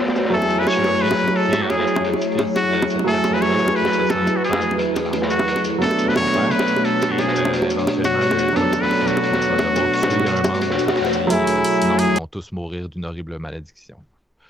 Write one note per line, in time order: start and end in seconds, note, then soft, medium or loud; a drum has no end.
0.00 0.28 F#3 medium
0.00 0.29 A3 medium
0.00 0.29 B3 medium
0.00 0.31 B3 medium
0.00 0.32 D4 medium
0.00 0.29 F#4 medium
0.00 0.33 A4 medium
0.00 0.29 C#5 medium
0.00 0.29 D5 medium
0.08 snare loud
0.08 open hi-hat medium
0.08 shaker soft
0.16 snare loud
0.16 open hi-hat medium
0.16 shaker medium
0.25 snare medium
0.25 open hi-hat medium
0.30 3.03 F#3 medium
0.30 5.78 F#3 medium
0.30 3.05 A3 medium
0.30 5.78 A3 medium
0.30 5.78 E4 medium
0.30 5.78 G#4 medium
0.30 0.61 A4 loud
0.30 3.05 C#5 medium
0.30 closed hi-hat medium
0.34 3.06 E4 medium
0.34 3.07 G#4 medium
0.42 high bongo soft
0.50 closed hi-hat medium
0.50 shaker medium
0.59 0.69 B4 medium
0.59 snare soft
0.67 1.03 C#5 loud
0.67 open hi-hat medium
0.67 high bongo medium
0.76 snare medium
0.84 snare soft
0.84 closed hi-hat medium
0.84 high bongo soft
0.84 shaker medium
1.01 1.38 B4 loud
1.01 closed hi-hat medium
1.11 snare soft
1.11 high bongo medium
1.19 closed hi-hat medium
1.19 shaker medium
1.28 high bongo medium
1.36 1.64 A4 medium
1.36 closed hi-hat medium
1.53 closed hi-hat medium
1.53 high bongo medium
1.53 shaker medium
1.62 1.72 F#4 medium
1.70 2.05 G#4 medium
1.70 closed hi-hat medium
1.70 high bongo medium
1.79 snare soft
1.87 closed hi-hat medium
1.87 shaker medium
1.96 high bongo medium
2.05 closed hi-hat medium
2.13 high bongo soft
2.22 closed hi-hat medium
2.22 shaker medium
2.32 closed hi-hat soft
2.38 closed hi-hat medium
2.38 high bongo medium
2.56 2.88 F#4 medium
2.56 closed hi-hat medium
2.56 high bongo medium
2.56 shaker medium
2.73 closed hi-hat medium
2.82 closed hi-hat soft
2.82 high bongo medium
2.90 closed hi-hat medium
2.90 shaker medium
2.99 high bongo medium
3.04 5.77 F#3 medium
3.04 5.79 A3 medium
3.04 3.35 A4 loud
3.04 5.79 B4 medium
3.04 closed hi-hat medium
3.09 5.80 E4 medium
3.09 5.81 G#4 medium
3.24 closed hi-hat medium
3.24 high bongo medium
3.24 shaker medium
3.33 3.43 B4 loud
3.33 snare soft
3.41 3.77 C#5 loud
3.41 open hi-hat medium
3.41 high bongo medium
3.51 snare soft
3.59 snare soft
3.59 closed hi-hat medium
3.59 shaker medium
3.68 high bongo medium
3.76 4.12 B4 loud
3.76 closed hi-hat medium
3.85 snare soft
3.85 high bongo soft
3.93 closed hi-hat medium
3.93 shaker medium
4.09 4.38 A4 medium
4.09 closed hi-hat medium
4.09 high bongo medium
4.27 closed hi-hat medium
4.27 high bongo medium
4.27 shaker medium
4.36 4.44 F#4 medium
4.44 4.76 G#4 medium
4.44 closed hi-hat medium
4.53 snare soft
4.53 high bongo medium
4.61 closed hi-hat medium
4.61 shaker medium
4.71 high bongo soft
4.79 closed hi-hat medium
4.96 closed hi-hat medium
4.96 high bongo medium
4.96 shaker medium
5.05 closed hi-hat soft
5.13 closed hi-hat medium
5.13 high bongo medium
5.22 snare medium
5.30 5.62 F#4 medium
5.30 closed hi-hat medium
5.30 shaker medium
5.39 high bongo medium
5.48 closed hi-hat medium
5.56 closed hi-hat soft
5.56 high bongo soft
5.65 closed hi-hat medium
5.65 shaker medium
5.78 11.26 B2 medium
5.78 8.51 F#3 medium
5.78 11.26 A3 medium
5.78 8.53 B3 medium
5.78 11.26 D4 medium
5.78 11.26 F#4 medium
5.78 6.10 A4 loud
5.78 11.26 C#5 medium
5.78 closed hi-hat medium
5.83 8.56 A3 medium
5.83 8.55 D4 medium
5.91 high bongo soft
5.98 closed hi-hat medium
5.98 shaker medium
6.08 6.16 B4 medium
6.08 snare soft
6.16 6.52 C#5 loud
6.16 open hi-hat medium
6.16 high bongo medium
6.26 snare medium
6.33 snare soft
6.33 closed hi-hat medium
6.33 high bongo soft
6.33 shaker medium
6.51 6.86 B4 medium
6.51 closed hi-hat medium
6.59 snare soft
6.59 high bongo medium
6.68 closed hi-hat medium
6.68 shaker medium
6.76 high bongo soft
6.85 7.13 A4 medium
6.85 closed hi-hat medium
7.02 closed hi-hat medium
7.02 high bongo medium
7.02 shaker medium
7.11 7.21 F#4 medium
7.18 7.53 G#4 medium
7.18 closed hi-hat medium
7.18 high bongo soft
7.28 snare soft
7.35 closed hi-hat medium
7.35 shaker medium
7.45 high bongo medium
7.53 closed hi-hat medium
7.62 high bongo soft
7.70 closed hi-hat medium
7.70 shaker medium
7.79 closed hi-hat soft
7.87 closed hi-hat medium
7.87 high bongo medium
8.04 8.58 F#4 medium
8.04 closed hi-hat medium
8.04 high bongo soft
8.04 shaker medium
8.21 closed hi-hat medium
8.30 closed hi-hat soft
8.30 high bongo medium
8.39 closed hi-hat medium
8.39 shaker medium
8.48 high bongo soft
8.53 11.26 F#3 medium
8.53 11.28 B3 medium
8.53 8.84 A4 loud
8.53 closed hi-hat medium
8.57 11.29 D4 medium
8.57 11.30 A4 medium
8.72 closed hi-hat medium
8.72 high bongo medium
8.72 shaker medium
8.82 9.09 B4 loud
8.82 snare soft
8.90 open hi-hat medium
8.90 high bongo soft
8.99 snare soft
9.07 10.96 F#4 medium
9.07 snare soft
9.07 closed hi-hat medium
9.07 shaker medium
9.17 high bongo medium
9.24 closed hi-hat medium
9.33 snare soft
9.33 high bongo soft
9.41 closed hi-hat medium
9.41 shaker medium
9.58 closed hi-hat medium
9.58 high bongo medium
9.76 closed hi-hat medium
9.76 high bongo medium
9.76 shaker medium
9.93 closed hi-hat medium
10.02 snare soft
10.02 high bongo medium
10.02 shaker soft
10.10 closed hi-hat medium
10.10 shaker medium
10.19 high bongo soft
10.26 closed hi-hat medium
10.36 shaker soft
10.44 closed hi-hat medium
10.44 high bongo medium
10.44 shaker medium
10.54 closed hi-hat soft
10.61 closed hi-hat medium
10.61 high bongo soft
10.61 swell medium
10.70 snare medium
10.79 closed hi-hat medium
10.79 shaker medium
10.88 snare soft
10.88 high bongo medium
10.96 snare loud
10.96 open hi-hat medium
11.04 snare loud
11.04 open hi-hat medium
11.04 high bongo soft
11.04 shaker soft
11.13 closed hi-hat medium
11.13 shaker medium
11.27 12.12 F#3 medium
11.27 12.19 F#3 medium
11.27 12.14 A3 medium
11.27 12.19 A3 medium
11.27 12.19 E4 medium
11.27 12.00 E4 medium
11.27 12.19 C#5 medium
11.27 12.19 G#5 medium
11.27 closed hi-hat medium
11.27 riser medium
11.31 12.15 E4 medium
11.31 12.16 G#4 loud
11.47 closed hi-hat medium
11.65 closed hi-hat medium
11.82 closed hi-hat medium
11.99 12.19 G#4 medium
11.99 closed hi-hat medium